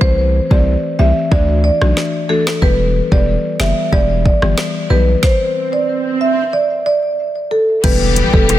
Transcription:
0.01 0.40 C2 loud
0.01 0.24 E3 medium
0.01 0.24 A3 medium
0.01 0.24 C4 medium
0.01 0.24 G4 loud
0.01 0.22 C5 loud
0.01 kick loud
0.51 0.77 C2 medium
0.51 0.95 E3 medium
0.51 0.95 A3 medium
0.51 0.96 C4 medium
0.51 0.96 G4 medium
0.51 0.61 D5 medium
0.51 kick medium
0.99 1.13 C2 medium
0.99 1.29 E3 medium
0.99 1.29 A3 medium
0.99 1.29 C4 medium
0.99 1.29 G4 medium
0.99 1.10 E5 medium
1.31 1.71 D2 loud
1.31 1.54 E3 medium
1.31 1.54 A3 medium
1.31 1.54 D4 medium
1.31 1.54 F#4 loud
1.31 1.42 D5 medium
1.31 kick medium
1.64 1.75 D5 medium
1.81 1.94 B1 medium
1.81 2.03 E3 medium
1.81 2.03 A3 medium
1.81 2.03 D4 medium
1.81 2.03 F#4 medium
1.81 cross-stick medium
1.97 snare medium
2.29 2.52 E3 medium
2.29 2.52 A3 medium
2.29 2.52 D4 medium
2.29 2.52 F#4 medium
2.29 2.40 A4 medium
2.47 snare loud
2.62 3.01 E1 loud
2.62 2.85 E3 medium
2.62 2.85 G3 medium
2.62 2.85 B3 medium
2.62 2.85 G4 loud
2.62 2.83 B4 loud
2.62 kick loud
2.62 swell medium
3.12 3.37 E1 loud
3.12 3.56 E3 medium
3.12 3.56 G3 medium
3.12 3.57 B3 medium
3.12 3.57 G4 medium
3.12 3.22 D5 medium
3.12 kick medium
3.60 3.73 F#1 medium
3.60 3.90 E3 medium
3.60 3.90 G3 medium
3.60 3.90 B3 medium
3.60 3.90 G4 medium
3.60 3.71 E5 medium
3.60 snare loud
3.92 4.32 E1 loud
3.92 4.15 E3 medium
3.92 4.15 G3 medium
3.92 4.15 B3 medium
3.92 4.15 G4 loud
3.92 4.04 D5 medium
3.92 kick loud
4.26 4.36 D5 medium
4.26 kick medium
4.42 4.54 G1 medium
4.42 4.64 E3 medium
4.42 4.64 G3 medium
4.42 4.64 B3 medium
4.42 4.64 G4 medium
4.42 cross-stick medium
4.58 snare loud
4.90 5.16 B1 medium
4.90 5.13 E3 medium
4.90 5.13 G3 medium
4.90 5.13 B3 medium
4.90 5.13 G4 medium
4.90 5.01 B4 medium
5.23 5.43 C5 loud
5.23 kick loud
5.23 snare medium
5.73 5.83 D5 medium
6.21 6.32 E5 medium
6.53 6.64 D5 medium
6.86 6.97 D5 medium
7.51 7.62 A4 medium
7.84 8.23 E1 loud
7.84 8.06 E3 medium
7.84 8.59 E3 medium
7.84 8.59 G3 medium
7.84 8.06 G3 medium
7.84 8.59 B3 medium
7.84 8.06 B3 medium
7.84 8.59 G4 medium
7.84 8.07 G4 loud
7.84 8.04 B4 loud
7.84 kick loud
7.84 closed hi-hat medium
7.84 crash medium
7.84 impact medium
8.16 closed hi-hat medium
8.33 8.59 E1 loud
8.33 8.59 E3 medium
8.33 8.59 G3 medium
8.33 8.59 B3 medium
8.33 8.59 G4 medium
8.33 8.43 A4 medium
8.33 kick medium
8.49 closed hi-hat medium
8.49 high bongo medium

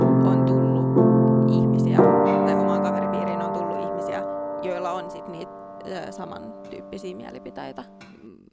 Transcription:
0.00 2.01 F2 soft
0.00 0.96 C3 soft
0.00 0.97 F3 soft
0.00 0.97 A3 soft
0.00 0.92 C4 soft
0.00 0.96 A4 medium
0.96 1.94 C3 soft
0.96 1.94 F3 soft
0.96 1.94 A3 soft
1.98 6.61 G2 soft
1.98 6.61 D3 soft
1.98 6.61 A#3 soft
1.98 6.61 D4 soft
1.98 6.61 G4 soft
1.98 6.62 A#4 soft

